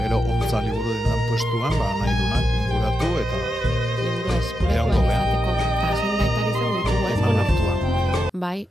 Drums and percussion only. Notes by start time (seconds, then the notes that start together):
0.07 closed hi-hat
0.40 cross-stick, closed hi-hat
0.73 closed hi-hat
1.05 kick, closed hi-hat
1.38 closed hi-hat
1.70 cross-stick, closed hi-hat
2.03 closed hi-hat
2.35 kick, closed hi-hat
2.67 closed hi-hat
2.99 cross-stick, closed hi-hat
3.31 closed hi-hat
3.64 kick, closed hi-hat
3.96 closed hi-hat
4.28 cross-stick, closed hi-hat
4.60 kick, closed hi-hat
4.92 kick, closed hi-hat
5.26 closed hi-hat
5.58 cross-stick, closed hi-hat
5.90 closed hi-hat
6.20 kick, closed hi-hat
6.53 closed hi-hat
6.85 cross-stick, closed hi-hat
7.16 closed hi-hat
7.48 kick, closed hi-hat
7.80 closed hi-hat
8.12 cross-stick, closed hi-hat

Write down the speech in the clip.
gero ontza liburu dendan puestuan, ba, nahi dunak inguratu, eta Liburua eskuratu Egongo ahal gea. izateko. Eta agenda etari izango ditugu, ez? eman Bueno, hartuan. Oia. Bai,